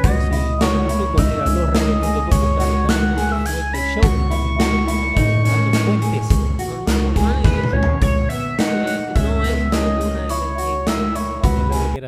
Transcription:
<<
  \new Staff \with { instrumentName = "Analog synth lead" } { \time 7/4 \key cis \minor \tempo 4 = 105 dis''4 cis''4 e''4 dis''4 cis''4 fis''8. e''16 gis''8 b''8 | cis'''1. b'8 cis''8 | cis''8 e''8 fis''4 e''4 dis''4 cis''4 e''8 cis''8 b'4 | }
  \new Staff \with { instrumentName = "Clean electric guitar" } { \time 7/4 \key cis \minor fis'8 e'8 fis'8 e'8 dis'8 cis'4 gis'4 fis'4 gis'4 cis'8 | fis'8 e'8 fis'8 e'8 dis'8 cis'4 gis'4 fis'4 gis'4 cis'8 | r8 b8 dis'4 cis'8 b8 cis'4 e'8 fis'4 e'8 fis'8 gis'8 | }
  \new Staff \with { instrumentName = "Analog synth bass" } { \clef bass \time 7/4 \key cis \minor cis,2 cis,16 r16 cis,4. cis,2. | cis,2 a,2 cis,8 r8 cis,8 cis,8 dis,16 r16 cis,16 r16 | cis,8 r4. cis,1 cis,4 | }
  \new DrumStaff \with { instrumentName = "Drums" } \drummode { \time 7/4 <hh bd>8 hh8 <hh sn>8 hh8 <hh bd sn>8 hh8 <hh sn>8 hh8 <hh bd sn>8 <hh sn>8 <hh sn>8 <hh sn>8 hh8 hh8 | <hh bd>8 hh8 <hh sn>8 hh8 <hh bd>8 <hh sn>8 <hh sn>8 hh8 <hh bd>8 hh8 <hh sn>8 <hh bd sn>8 \tuplet 3/2 { <bd sn>8 toml8 tomfh8 } | <hh bd>8 hh8 <hh sn>8 hh8 <hh bd>8 <hh sn>8 <hh sn>8 hh8 hh8 hh8 <hh sn>8 hh8 <hh bd>8 <hh sn>8 | }
>>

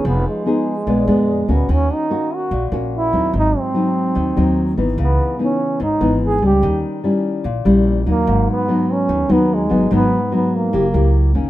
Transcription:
<<
  \new Staff \with { instrumentName = "Trombone" } { \time 4/4 \key gis \minor \tempo 4 = 146 ces'8 aes2. b8 | cis'8 dis'4 fis'4 r8 e'4 | dis'8 bis2. r8 | b4 cis'4 dis'4 gis'8 g'8~ |
g'8 r2. ais8~ | ais8 b4 cis'4 b8 gis4 | b4 b8 ais4. r4 | }
  \new Staff \with { instrumentName = "Nylon-string guitar" } { \time 4/4 \key gis \minor << { <b dis' gis'>4 <ces' ees' aes'>8 r8 <gis b d'>8 <gis b d'>4 <ais cis' fis'>8~ | <ais cis' fis'>4 <ais cis' fis'>4 r8 <ais cis' fis'>4 <fis bis dis'>8~ | <fis bis dis'>4 <fis bis dis'>4. <fis bis dis'>4 <e b dis'>8~ | <e b dis'>4 <e b dis'>4 r8 <e b dis'>4 <g cis'>8~ |
<g cis'>4 <g cis' e'>4 r8 <g cis' e'>4 <fis dis'>8~ | <fis dis'>4 <fis b dis'>4. <fis b dis'>4 <fis b dis'>8 | <fis b dis'>8 r8 <fis b dis'>4 <ais e' g'>8 <ais e' g'>4 <dis ais cis'>8 | } \\ { f2 ais,2 | dis2 ais,2 | gis,2 dis2 | cis2 gis,2 |
dis2 ais,2 | gis,2 dis2 | gis,2 fis2 | } >> }
  \new Staff \with { instrumentName = "Upright bass" } { \clef bass \time 4/4 \key gis \minor f,,8 r4. ais,,8 eis,4 d,8 | dis,8 r4. ais,,8 ais,,4 dis,8 | gis,,8 r4. dis,8 dis,4 gis,,8 | cis,8 r4. gis,,8 gis,,4 cis,8 |
dis,8 r4. ais,,8 ais,,4 dis,8 | gis,,8 r4. dis,8 dis,4 gis,,8 | gis,,8 r4. fis,,8 cis,4 fis,,8 | }
>>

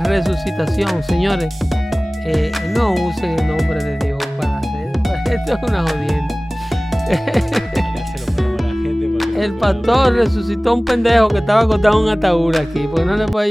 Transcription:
<<
  \new Staff \with { instrumentName = "Flute" } { \time 4/4 \key cis \minor \tempo 4 = 144 gis''2 dis''4 r4 | dis''4 e''2~ e''8 fis''8 | e''2 r4. gis''8 | fis''4 gis''2~ gis''8 a''8 |
a''2 e''4 r4 | r1 | r1 | r1 | }
  \new Staff \with { instrumentName = "Nylon-string guitar" } { \time 4/4 \key cis \minor e''8 dis''2 gis''8 fis''8 r8 | fis''8 e''2 a''8 gis''8 a''8 | fis''8 e''2 a''8 gis''8 r8 | fis''8 e''2 a''8 gis''8 a''8 |
fis''8 e''2 a''8 gis''8 r8 | fis'8 e'2 a'8 gis'8 a'8 | fis'8 e'2 a'8 gis'8 r8 | gis'8 dis'2 gis'8 fis'8 gis'8 | }
  \new Staff \with { instrumentName = "808-style bass" } { \clef bass \time 4/4 \key cis \minor gis,,8 gis,,8 gis,8 gis,8. fis,,16 gis,,4~ gis,,16 gis,,16 | cis,8 cis,4 cis,8. gis,16 cis,4. | cis,8 cis,4 cis4 cis,4 cis16 cis,16 | a,,8 a,,4 a,,8. a,16 a,,4. |
a,,8 a,,8 a,8 a,8. gis,,16 a,,4~ a,,16 a,,16 | cis,8 cis,2~ cis,8 cis,8. cis,16~ | cis,8 cis,2 cis,8 cis8. cis,16 | gis,,8 gis,,2~ gis,,8 gis,,8. gis,,16 | }
  \new DrumStaff \with { instrumentName = "Drums" } \drummode { \time 4/4 \tuplet 3/2 { <hh bd>16 r16 r16 <hh bd>16 hh16 hh16 hh16 r16 r16 <hh bd>16 hh16 hh16 } <hc hh>8 <hh bd>8 hh16 hh16 hho16 bd16 | <hh bd>8 <hh bd>8 hh8 <hh bd>8 <hc hh>8 <hh bd>8 hh8 hh8 | <hh bd>8 <hh bd>8 hh8 <hh bd>8 <hc hh>8 <hh bd>8 hh8. bd16 | <hh bd>8 <hh bd>8 hh8 <hh bd>8 <hc hh>8 <hh bd>8 hh8 hh8 |
\tuplet 3/2 { <hh bd>16 r16 r16 <hh bd>16 hh16 hh16 hh16 r16 r16 <hh bd>16 hh16 hh16 } <hc hh>8 <hh bd>8 hh16 hh16 hho16 bd16 | bd8 bd8 r4 hc4 bd8. bd16 | bd8 bd8 r4 hc8 bd8 bd8. bd16 | bd8 bd8 r4 hc4 bd8. bd16 | }
>>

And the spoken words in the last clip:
resucitación. Señores, eh, no usen el nombre de Dios para hacer. Esto es una jodienda. Acá se lo ponemos a la gente para que lo El pastor resucitó a un pendejo que estaba acostado en un ataúd aquí, porque no le puede